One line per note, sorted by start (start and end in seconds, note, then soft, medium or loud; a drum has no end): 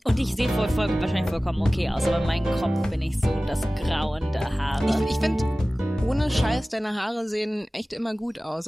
0.09 0.34 B1 medium
0.09 muted nylon-string guitar stroke medium
0.09 cajon bass medium
0.39 0.63 B1 medium
0.39 0.43 D#3 soft
0.39 0.43 F#3 soft
0.39 0.43 B3 medium
0.39 0.44 D#4 medium
0.39 0.44 B4 medium
0.44 0.47 D#3 medium
0.44 0.48 F#3 medium
0.44 0.48 B3 medium
0.44 0.48 D#4 medium
0.44 0.48 B4 medium
0.48 0.67 B2 medium
0.48 0.67 D#3 medium
0.48 0.67 F#3 medium
0.48 0.67 B3 medium
0.48 0.67 D#4 medium
0.48 0.66 B4 medium
0.48 cajon slap medium
0.68 1.00 A1 medium
0.68 0.87 F#3 soft
0.68 0.87 B3 soft
0.68 0.87 D#4 soft
0.68 0.86 B4 medium
0.68 cajon bass medium
0.68 cajon slap soft
0.87 1.25 B2 medium
0.87 1.26 D#3 medium
0.87 1.26 F#3 medium
0.87 1.26 B3 medium
0.87 1.26 D#4 medium
0.87 1.26 B4 medium
1.08 1.32 F#2 medium
1.27 muted nylon-string guitar stroke medium
1.27 cajon slap medium
1.37 1.53 B1 medium
1.57 1.65 G2 medium
1.66 1.90 C2 medium
1.66 muted nylon-string guitar stroke medium
1.66 cajon bass loud
1.96 2.20 C2 medium
1.96 2.00 E3 soft
1.96 2.00 G3 medium
1.96 2.00 C4 medium
1.96 2.01 E4 soft
1.96 2.01 C5 medium
2.01 2.05 E3 medium
2.01 2.04 G3 medium
2.01 2.05 C4 medium
2.01 2.05 E4 medium
2.01 2.05 C5 medium
2.01 cajon slap medium
2.05 2.24 C3 medium
2.05 2.24 E3 medium
2.05 2.24 G3 medium
2.05 2.24 C4 medium
2.05 2.24 E4 medium
2.05 2.24 C5 medium
2.25 2.57 A1 medium
2.25 2.44 G3 soft
2.25 2.44 C4 soft
2.25 2.44 E4 soft
2.25 2.44 C5 soft
2.25 cajon bass medium
2.44 2.82 C3 medium
2.44 2.83 E3 medium
2.44 2.83 G3 medium
2.44 2.83 C4 medium
2.44 2.83 E4 medium
2.44 2.84 C5 medium
2.44 cajon slap soft
2.64 2.89 G2 medium
2.64 cajon slap soft
2.83 muted nylon-string guitar stroke medium
2.83 cajon slap medium
2.93 3.10 C2 medium
3.13 3.21 G#1 medium
3.23 3.47 G1 medium
3.23 3.41 G3 medium
3.23 3.42 B3 medium
3.23 3.42 D4 medium
3.23 3.42 G4 medium
3.23 3.41 B4 medium
3.23 cajon bass medium
3.42 3.62 D4 soft
3.42 3.62 G4 soft
3.42 3.61 B4 soft
3.53 3.77 G1 medium
3.62 3.81 B3 medium
3.62 3.81 D4 medium
3.62 3.81 G4 medium
3.62 3.81 B4 medium
3.62 cajon slap medium
3.82 4.14 E1 medium
3.82 4.01 D4 soft
3.82 4.01 G4 medium
3.82 4.01 B4 medium
3.82 cajon bass medium
3.82 cajon slap soft
4.02 muted nylon-string guitar stroke medium
4.02 cajon slap soft
4.21 4.46 D2 medium
4.21 4.80 D4 soft
4.21 4.80 G4 soft
4.21 4.79 B4 medium
4.21 cajon slap soft
4.42 cajon slap medium
4.51 4.67 G1 medium
4.71 4.79 G1 medium
4.80 5.05 D2 medium
4.80 4.99 D3 medium
4.80 4.99 A3 medium
4.80 5.00 D4 medium
4.80 5.00 F#4 medium
4.80 4.99 A4 medium
4.80 cajon slap medium
5.00 5.19 D4 soft
5.00 5.19 F#4 soft
5.00 5.19 A4 medium
5.00 cajon slap medium
5.10 5.35 D2 medium
5.20 5.39 A3 soft
5.20 5.39 D4 medium
5.20 5.39 F#4 medium
5.20 5.38 A4 medium
5.39 5.56 C#2 medium
5.39 5.59 D4 soft
5.39 5.59 F#4 soft
5.39 5.58 A4 medium
5.39 cajon bass medium
5.59 5.76 B1 medium
5.59 muted nylon-string guitar stroke medium
5.59 cajon bass medium
5.79 5.95 F#2 medium
5.79 6.28 F#3 soft
5.79 6.29 B3 soft
5.79 6.29 D#4 medium
5.79 6.29 B4 medium
5.98 6.16 A1 medium
5.98 cajon bass medium
6.18 6.36 B1 medium
6.18 cajon bass medium
6.29 6.33 D#3 soft
6.29 6.33 F#3 medium
6.29 6.33 B3 medium
6.29 6.33 D#4 medium
6.29 6.34 B4 medium
6.34 6.37 D#3 medium
6.34 6.38 F#3 medium
6.34 6.38 B3 medium
6.34 6.38 D#4 medium
6.34 6.38 B4 medium
6.34 cajon bass medium
6.38 6.57 B1 medium
6.38 6.54 B2 medium
6.38 6.54 D#3 medium
6.38 6.54 F#3 medium
6.38 6.54 B3 medium
6.38 6.54 D#4 medium
6.38 6.54 B4 medium